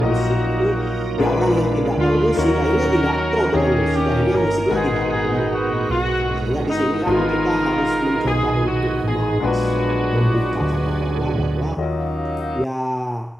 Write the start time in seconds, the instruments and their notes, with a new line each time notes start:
0.01 fingered electric bass A#1, grand piano A#2 A#3 D#4 F#4 D#5, tonewheel organ F#3 A#3 D#4 A#4, horn section A#3
0.06 horn section D#4 F#4
1.18 fingered electric bass A#1, grand piano A#2 A#3 D4 G#4 A#4, tonewheel organ G#3 A#3 D4 B4
1.26 grand piano B4
1.97 fingered electric bass D2, horn section F4
2.34 fingered electric bass D#2, grand piano D#3 A#3 D#4 F4 C#5, tonewheel organ F#3 C#4 D#4 A4, horn section A#4
2.38 horn section C#4 F#4, grand piano F#4
2.43 tonewheel organ A#4
3.52 fingered electric bass D#2, grand piano D#3 A#3 D#4 C#5 G5, tonewheel organ A#3 C#4 D#4 A4
3.56 horn section C#4 G#4, tonewheel organ A#4
3.95 horn section G4
4.32 fingered electric bass G1, horn section A#4
4.69 fingered electric bass G#1, grand piano G#2 G#3 B3 F#4 A#4, tonewheel organ G#3 B3 F#4 G#4
4.74 horn section B3 D#4 G#4, tonewheel organ A#4
5.10 horn section G#4
5.52 horn section F#4
5.89 fingered electric bass B1, horn section F#4
6.68 fingered electric bass G1, horn section D#4
7.06 fingered electric bass G#1, grand piano G#2 G#3 D#4 A#4 F5, tonewheel organ D#3 B3 D#4 G#4, horn section D#4 A#4
7.10 horn section F4
7.16 grand piano B3
8.25 fingered electric bass B1, horn section G#4
8.67 horn section F#4
9.04 fingered electric bass A1
9.08 horn section G#4
9.40 fingered electric bass A#1, grand piano A#2 G#3 D4 F#4, tonewheel organ F#3 B3 D4 G#4
9.44 horn section B3 D4 F#4, grand piano B4
10.61 fingered electric bass D2
11.38 fingered electric bass D2
11.77 fingered electric bass D#2, grand piano D#3 C#4 F4 F#4 D#5, french horn section F#3 C#4 D#4 F5
11.81 horn section F#3 A#3 D#4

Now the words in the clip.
musik itu ya orang yang tidak tahu musik akhirnya tidak pro dengan musik akhirnya musiknya tidak berkembang. Nah, sehingga di sini kan kita harus mencoba untuk mawas membuka cakrawala bahwa ya